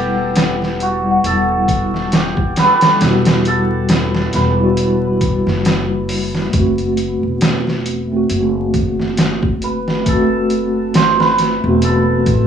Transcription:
Already playing: E1 G3 E4 G4 A4 B4 F#5
0.36 snare, closed hi-hat
0.62 snare
0.80 F#4, closed hi-hat
1.01 G3
1.06 E4
1.11 F#5
1.24 E1 A4, closed hi-hat
1.68 kick, closed hi-hat
1.94 snare
2.12 G4, snare, closed hi-hat
2.37 kick
2.56 B4, snare, closed hi-hat
2.65 A4
2.75 B4
2.81 snare, closed hi-hat
2.97 E1 G3, closed hi-hat
3.02 E4, snare
3.07 F#4
3.25 snare, closed hi-hat
3.45 A4, closed hi-hat
3.89 snare, closed hi-hat
4.15 snare
4.33 E1 B4, snare, closed hi-hat
4.54 G3
4.59 E4
4.64 F#4
4.77 closed hi-hat
5.21 kick, closed hi-hat
5.47 F#1, snare
5.65 snare, closed hi-hat
6.09 open hi-hat
6.35 snare
6.50 A3, kick, closed hi-hat
6.54 F#1 C4
6.60 F#4
6.78 closed hi-hat
6.97 closed hi-hat
7.23 E1
7.41 snare, closed hi-hat
7.67 snare
7.86 closed hi-hat
8.07 A3
8.12 C4
8.17 F#4
8.30 F#1, closed hi-hat
8.74 kick, closed hi-hat
9.00 snare
9.17 snare, closed hi-hat
9.43 kick
9.62 B4, closed hi-hat
9.88 snare
10.02 A3, kick, closed hi-hat
10.07 C4 A4
10.12 F#4
10.50 closed hi-hat
10.94 C5, snare, closed hi-hat
11.20 B4, snare
11.38 snare, closed hi-hat
11.59 A3
11.64 E1 C4
11.69 F#4
11.82 A4, closed hi-hat
12.26 A1, kick, closed hi-hat

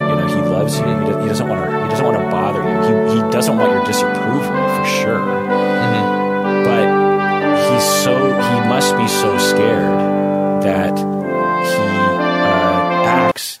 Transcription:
Already playing: D2 D3 F#3 A3 D4 D5
0.71 F#3 A3 A4
1.43 F#3 F#4
1.67 F#3 A3 A4
2.14 F#3 F#4
2.62 F#3 A3 A4
3.12 E3
3.33 A3 A4
3.56 G2 D3 G3 B3 B4
4.53 C4 C5
5.24 B3 B4
5.47 D3 G3 B3 B4
6.43 D3 G3 G4
7.18 G3 G4
7.40 G2 D3 G3 D4 D5
8.37 D3 G3 B3 B4
9.09 G3 G4
9.33 D3 G3 B3 B4
11.22 F2 F3 A3 C4 C5
12.19 D4 D5
12.90 C4 C5
13.13 C4 C5

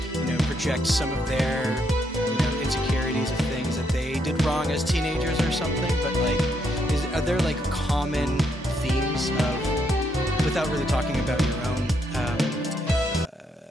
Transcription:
Already playing: G3 E4 B5
0.02 closed hi-hat
0.14 E2 G3 B3 E4 B4, closed hi-hat
0.27 E2, closed hi-hat
0.39 kick, snare, closed hi-hat
0.52 closed hi-hat
0.64 E2 A3 C4 E4 C5, closed hi-hat
0.77 E2, closed hi-hat
0.89 A3 C4 G4, kick, closed hi-hat
1.02 closed hi-hat
1.15 A1 A3 C4 E4 B4
1.23 G4, closed hi-hat
1.27 A1
1.39 kick, snare, closed hi-hat
1.52 closed hi-hat
1.56 A4
1.64 A2 A3 C4 E4 B4, closed hi-hat
1.77 A1, closed hi-hat
1.89 B4, kick, closed hi-hat
2.02 closed hi-hat
2.14 A1 A3 C4 E4 B4, closed hi-hat
2.27 A2, closed hi-hat
2.39 kick, snare, closed hi-hat
2.52 closed hi-hat
2.64 G1 A3 C4 E4 G4 C5, closed hi-hat
2.77 G1, closed hi-hat
2.89 kick, closed hi-hat
3.02 closed hi-hat
3.14 A2 A3 C4 E4 B4
3.27 A1, closed hi-hat
3.39 kick, snare, closed hi-hat
3.52 closed hi-hat
3.64 E2 A3 C4 E4 B4, closed hi-hat
3.77 E2, closed hi-hat
3.89 kick, closed hi-hat
4.02 closed hi-hat
4.14 E2 A3 C4 E4 B4, closed hi-hat
4.27 E2, closed hi-hat
4.39 kick, snare, closed hi-hat
4.52 A3 C4 E4 B4, closed hi-hat
4.64 E2 A3 C4 E4 B4, closed hi-hat
4.77 E2, closed hi-hat
4.89 F#3 D4 F#4, kick, closed hi-hat
5.02 closed hi-hat
5.14 B1 F#3 B3 D4 B4
5.23 F#4, closed hi-hat
5.27 B1
5.39 kick, snare, closed hi-hat
5.52 closed hi-hat
5.56 A4
5.64 F#1 F#3 B3 D4 B4, closed hi-hat
5.77 B1, closed hi-hat
5.89 B4, kick, closed hi-hat
6.02 closed hi-hat
6.14 B1 F#3 B3 D4 B4, closed hi-hat
6.27 F#1, closed hi-hat
6.39 kick, snare, closed hi-hat
6.52 closed hi-hat
6.64 A1 F#3 B3 D4 F#4 D5, closed hi-hat
6.77 A1, closed hi-hat
6.89 kick, closed hi-hat
7.02 closed hi-hat
7.14 F#1 F#3 B3 D4 B4
7.27 B1, closed hi-hat
7.39 kick, snare, closed hi-hat
7.52 closed hi-hat
7.64 F#1 F#3 B3 D4 B4, closed hi-hat
7.77 F#1, closed hi-hat
7.89 kick, closed hi-hat
8.02 closed hi-hat
8.14 B1 F#3 B3 D4 B4, closed hi-hat
8.27 B1, closed hi-hat
8.39 kick, snare, closed hi-hat
8.52 closed hi-hat
8.64 B1 G3 D4 E4 D5, closed hi-hat
8.77 B1, closed hi-hat
8.89 E3 C4 D4 G4, kick, closed hi-hat
9.02 closed hi-hat
9.14 C2 G3 D4 E4 C5
9.23 G4
9.27 C2, closed hi-hat
9.39 kick, snare, closed hi-hat
9.52 closed hi-hat
9.56 A4
9.64 G1 G3 D4 E4 C5, closed hi-hat
9.77 C2, closed hi-hat
9.89 G4, kick, closed hi-hat
10.02 closed hi-hat
10.14 C2 G3 D4 E4 F#4 C5, closed hi-hat
10.27 G1, closed hi-hat
10.39 kick, snare, closed hi-hat
10.52 closed hi-hat
10.64 G1 G3 D4 E4 D5, closed hi-hat
10.77 G1, closed hi-hat
10.89 kick, closed hi-hat
11.02 closed hi-hat
11.14 G1 G3 D4 E4 C5, snare, closed hi-hat
11.27 C2, closed hi-hat
11.39 kick, snare, closed hi-hat
11.52 closed hi-hat
11.64 G1 G3 D4 E4 C5, closed hi-hat
11.77 G1, closed hi-hat
11.89 kick, closed hi-hat
12.02 closed hi-hat
12.14 G1 G3 D4 E4 C5, closed hi-hat
12.27 G1, closed hi-hat
12.40 snare, closed hi-hat
12.52 G3 D4 E4 C5, closed hi-hat
12.64 G3 D4 E4 C5, closed hi-hat
12.77 closed hi-hat
12.89 B2 G3 E4 B4 E5, kick, closed hi-hat, crash
13.02 closed hi-hat
13.14 E2 G3 B3 E4 B4, open hi-hat

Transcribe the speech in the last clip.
you know, project some of their you know insecurities of things that they did wrong as teenagers or something but like is are there like common themes of without really talking about your own um, uh,